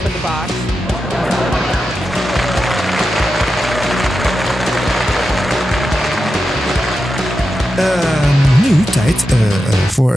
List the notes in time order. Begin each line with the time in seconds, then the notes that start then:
0.06 B1 B2 F#3 B3, kick, crash
0.27 B1 B2 F#3, ride
0.48 B1 B2 F#3, snare, ride
0.69 F#1 B2 F#3, kick, ride
0.89 B1 B2 F#3, kick, ride
1.10 B1 B2 F#3, ride
1.31 B1 B2 F#3, snare, ride
1.52 B1 B2 F#3 B3, kick, ride
1.73 B1 B2 F#3 B3, kick, ride
1.94 F#1 B2 F#3, ride
2.14 B1 B2 F#3, snare, ride
2.36 B1 B2 F#3, kick, ride
2.57 B1 B2 F#3, kick, ride
2.78 F#2 B2 F#3, ride
2.98 A1 A2 E3 A3, snare, ride
3.19 A1 A2 E3 A3, kick, ride
3.41 B1 B2 F#3 B3, kick, ride
3.62 B1 B2 F#3, ride
3.83 B1 B2 F#3, snare, ride
4.04 F#1 B2 F#3, kick, ride
4.24 B1 B2 F#3, kick, ride
4.46 B1 B2 F#3, ride
4.66 B1 B2 F#3, snare, ride
4.87 B1 B2 F#3 B3, kick, ride
5.08 B1 B2 F#3 B3, kick, ride
5.29 F#1 B2 F#3, kick, ride
5.51 B1 B2 F#3, snare, ride
5.71 C#2 B2 F#3, kick, ride
5.92 D2 D3 A3 D4, kick, ride
6.13 G#2 D3 A3, ride
6.25 snare
6.34 F#1 F#2 C#3 F#3, snare, ride
6.55 C#2 F#2 C#3 F#3, high tom
6.66 snare
6.75 B1 B2 F#3 B3, kick, ride
6.96 B1 B2 F#3, ride
7.18 B1 B2 F#3, snare, ride
7.39 F#1 B2 F#3, kick, ride
7.60 B1 B2 F#3, kick, ride
7.81 B1 B2 F#3, ride
7.92 snare
8.02 B1 B2 F#3, snare, ride
8.22 B1 B2 F#3 B3, kick, ride
8.44 B1 B2 F#3 B3, kick, ride
8.66 F#1 B2 F#3, ride
8.87 B1 B2 F#3, snare, ride
9.08 B1 B2 F#3, kick, ride
9.29 B1 B2 F#3, kick, ride
9.51 F#2 B2 F#3, ride
9.72 A1 A2 E3 A3, snare, ride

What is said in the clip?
van de baas. Ehm, nu tijd eh, eh, voor